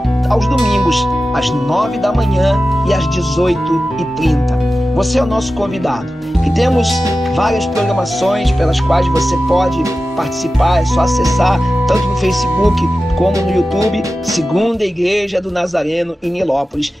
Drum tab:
RD |------------------|------------------|------------------|x-----x-----x--x--|
SD |------------------|------------------|------------------|------o-----o-----|
BD |------------------|------------------|------------------|o-----------------|

RD |x-----x-----x-----|x-----x-----x--x--|x-----------------|
SD |------o-----o-----|------o-----o-----|------o---o-o-o---|
BD |o-----------------|o-----------------|o-----------------|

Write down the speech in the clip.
aos domingos, às 9 da manhã e às 18h30. Você é o nosso convidado. E temos várias programações pelas quais você pode participar. É só acessar tanto no Facebook como no YouTube, Segunda Igreja do Nazareno em Nilópolis.